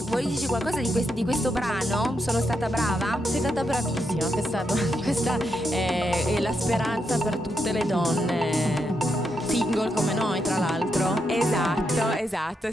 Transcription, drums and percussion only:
0.13 kick, mid tom, low woodblock
0.25 mid tom
0.37 open hi-hat
0.49 low woodblock
0.61 kick, mid tom
0.73 low woodblock
0.85 open hi-hat
0.97 mid tom
1.09 kick, mid tom, low woodblock
1.21 mid tom
1.33 open hi-hat, low woodblock
1.57 kick, mid tom
1.69 low woodblock
1.81 open hi-hat
1.93 low woodblock
2.05 kick, mid tom
2.29 open hi-hat, low woodblock
2.53 kick, mid tom, low woodblock
2.77 open hi-hat
2.89 mid tom, low woodblock
3.01 kick, mid tom
3.13 low woodblock
3.25 open hi-hat
3.49 kick, mid tom, low woodblock
3.73 open hi-hat, low woodblock
3.97 kick, mid tom
4.09 mid tom, low woodblock
4.21 open hi-hat
4.33 low woodblock
4.45 kick, mid tom
4.69 open hi-hat, low woodblock
4.81 mid tom
4.93 kick, mid tom, low woodblock
5.05 mid tom
5.17 open hi-hat
5.29 low woodblock
5.41 kick, mid tom
5.53 low woodblock
5.65 open hi-hat
5.89 kick, mid tom, low woodblock
6.13 open hi-hat, low woodblock
6.37 kick, mid tom
6.49 low woodblock
6.61 open hi-hat
6.73 mid tom, low woodblock
6.85 kick, mid tom
6.97 low woodblock
7.09 open hi-hat, mid tom
7.21 low woodblock
7.33 kick, mid tom
7.57 open hi-hat, mid tom, low woodblock
7.81 kick, mid tom, low woodblock
7.93 mid tom
8.05 open hi-hat, mid tom
8.17 low woodblock
8.29 kick, mid tom
8.41 low woodblock
8.53 open hi-hat, mid tom
8.65 mid tom
8.77 kick, mid tom, low woodblock
8.89 mid tom
9.01 open hi-hat, mid tom, low woodblock
9.25 kick, mid tom
9.37 low woodblock
9.49 open hi-hat, mid tom
9.61 low woodblock
9.73 kick, mid tom
9.97 open hi-hat, mid tom, low woodblock
10.21 kick, mid tom, low woodblock
10.45 open hi-hat, mid tom
10.58 mid tom, low woodblock
10.69 kick, mid tom
10.82 mid tom, low woodblock
10.93 open hi-hat, mid tom
11.05 mid tom
11.17 kick, mid tom, low woodblock
11.30 mid tom
11.41 open hi-hat, mid tom, low woodblock
11.53 mid tom
11.65 kick, mid tom
11.77 mid tom, low woodblock
11.89 open hi-hat, mid tom
12.01 mid tom, low woodblock
12.13 kick, mid tom

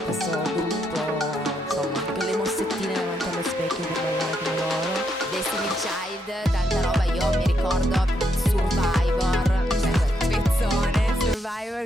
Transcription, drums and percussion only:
0.08 mid tom
0.21 open hi-hat
0.33 closed hi-hat, high woodblock
0.46 snare, closed hi-hat
0.58 closed hi-hat, high conga
0.71 open hi-hat
0.83 closed hi-hat
0.96 snare, closed hi-hat
1.21 open hi-hat, high woodblock
1.33 closed hi-hat
1.46 snare, closed hi-hat
1.71 open hi-hat, high woodblock
1.83 closed hi-hat, high conga
1.96 snare, closed hi-hat
2.08 mid tom
2.21 open hi-hat, high woodblock
2.33 closed hi-hat
2.46 snare, closed hi-hat
2.58 closed hi-hat, high conga
2.71 snare, open hi-hat
2.83 closed hi-hat
2.96 snare, closed hi-hat
3.21 snare, open hi-hat, high woodblock
3.33 closed hi-hat
3.46 snare, closed hi-hat
3.71 snare, open hi-hat, high woodblock
3.83 closed hi-hat, high conga
3.96 snare, closed hi-hat
4.08 mid tom
4.21 snare, open hi-hat
4.33 closed hi-hat, high woodblock
4.46 snare, closed hi-hat
4.58 snare, closed hi-hat, high conga
4.71 snare, open hi-hat
4.83 snare, closed hi-hat
4.96 snare, closed hi-hat
5.08 snare
5.21 snare, open hi-hat, high woodblock
5.33 snare, closed hi-hat
5.46 snare, closed hi-hat
5.52 snare
5.58 snare, closed hi-hat, high woodblock
5.64 snare
5.71 snare, open hi-hat, high woodblock
5.77 snare
5.83 snare, closed hi-hat, high conga
5.89 snare
6.46 kick, closed hi-hat, crash
6.58 closed hi-hat
6.71 open hi-hat
6.83 closed hi-hat
6.96 kick, clap, closed hi-hat
7.21 open hi-hat
7.33 closed hi-hat
7.46 kick, closed hi-hat
7.71 open hi-hat, high woodblock
7.83 closed hi-hat
7.96 kick, clap, closed hi-hat
8.08 closed hi-hat
8.21 open hi-hat
8.33 closed hi-hat
8.46 kick, closed hi-hat
8.58 closed hi-hat
8.71 open hi-hat
8.83 closed hi-hat
8.96 kick, clap, closed hi-hat
9.21 open hi-hat
9.33 closed hi-hat
9.46 kick, closed hi-hat
9.71 open hi-hat, high woodblock
9.83 closed hi-hat
9.96 kick, clap, closed hi-hat
10.08 closed hi-hat
10.21 open hi-hat
10.33 closed hi-hat
10.46 kick, closed hi-hat
10.58 closed hi-hat
10.71 open hi-hat
10.83 closed hi-hat
10.96 kick, clap, closed hi-hat
11.21 open hi-hat

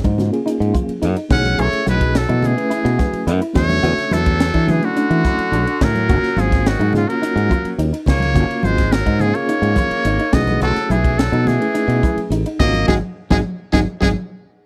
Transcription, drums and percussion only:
0.04 kick, ride, high conga
0.18 snare, hi-hat pedal, low conga
0.33 ride
0.47 hi-hat pedal, ride
0.62 ride
0.74 kick, hi-hat pedal, high conga
0.89 ride
1.02 hi-hat pedal, ride
1.16 ride
1.30 kick, snare, hi-hat pedal, low conga
1.45 snare, ride, high conga
1.59 hi-hat pedal, ride, low conga
1.73 ride
1.86 snare, hi-hat pedal, high conga
2.01 kick, ride
2.15 snare, hi-hat pedal, ride
2.29 ride, high conga
2.42 hi-hat pedal, low conga
2.58 ride
2.71 hi-hat pedal, ride
2.86 ride
2.99 kick, snare, hi-hat pedal, high conga
3.13 ride
3.27 hi-hat pedal, ride
3.42 ride
3.55 kick, snare, hi-hat pedal, low conga
3.70 snare, ride, high conga
3.84 hi-hat pedal, ride, low conga
3.98 snare, ride
4.11 snare, hi-hat pedal, high conga, low conga
4.26 kick, ride
4.40 snare, hi-hat pedal, ride
4.54 kick, ride
4.68 snare, hi-hat pedal, high conga, low conga
4.82 ride
4.96 hi-hat pedal, ride
5.11 ride
5.24 kick, snare, hi-hat pedal, high conga
5.39 ride
5.53 hi-hat pedal, ride
5.67 ride
5.81 kick, snare, hi-hat pedal, low conga
5.95 snare, ride, high conga
6.09 kick, hi-hat pedal, ride, low conga
6.24 snare, ride
6.37 snare, hi-hat pedal, high conga
6.52 kick, snare, ride
6.66 snare, hi-hat pedal, ride
6.79 ride, high conga
6.93 snare, hi-hat pedal, low conga
7.10 ride
7.23 hi-hat pedal, ride
7.37 ride
7.49 kick, hi-hat pedal, high conga
7.65 ride
7.79 hi-hat pedal, ride
7.94 ride
8.06 kick, snare, hi-hat pedal, low conga
8.20 snare, ride, high conga
8.34 kick, hi-hat pedal, ride, low conga
8.51 ride
8.63 hi-hat pedal, high conga
8.78 kick, snare, ride
8.92 snare, hi-hat pedal, ride
9.06 kick, ride
9.19 hi-hat pedal, low conga
9.35 ride
9.49 hi-hat pedal, ride
9.63 ride
9.76 kick, hi-hat pedal, high conga
9.91 ride
10.05 hi-hat pedal, ride
10.19 ride
10.32 kick, snare, hi-hat pedal, low conga
10.47 snare, ride, high conga
10.61 hi-hat pedal, ride, low conga
10.76 snare, ride
10.90 hi-hat pedal, high conga
11.04 kick, ride
11.19 snare, hi-hat pedal, ride
11.33 ride, high conga
11.47 snare, hi-hat pedal, low conga
11.62 ride
11.75 hi-hat pedal, ride
11.89 ride
12.03 kick, hi-hat pedal, high conga
12.18 ride
12.31 hi-hat pedal, ride
12.46 ride
12.60 kick, snare, hi-hat pedal, low conga
12.74 snare, ride, high conga
12.88 kick, snare, high conga
13.31 kick, snare, high conga
13.73 kick, snare, high conga
14.02 kick, snare, high conga

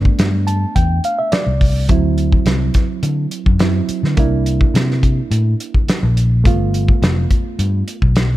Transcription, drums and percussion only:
0.05 kick
0.19 snare, closed hi-hat
0.48 closed hi-hat
0.76 kick, closed hi-hat
1.04 closed hi-hat
1.32 snare, closed hi-hat
1.61 kick, open hi-hat
1.89 kick, closed hi-hat
2.18 closed hi-hat
2.32 kick
2.46 snare, closed hi-hat
2.74 kick, snare, closed hi-hat
3.03 closed hi-hat
3.31 closed hi-hat
3.46 kick
3.59 snare, closed hi-hat
3.89 closed hi-hat
4.05 snare
4.17 kick, closed hi-hat
4.46 closed hi-hat
4.61 kick
4.75 snare, closed hi-hat
4.91 snare
5.03 kick, closed hi-hat
5.32 closed hi-hat
5.60 closed hi-hat
5.74 kick
5.89 snare, closed hi-hat
6.17 closed hi-hat
6.45 kick, closed hi-hat
6.74 closed hi-hat
6.88 kick
7.03 snare, closed hi-hat
7.31 kick, closed hi-hat
7.59 closed hi-hat
7.88 closed hi-hat
8.02 kick
8.16 snare, closed hi-hat

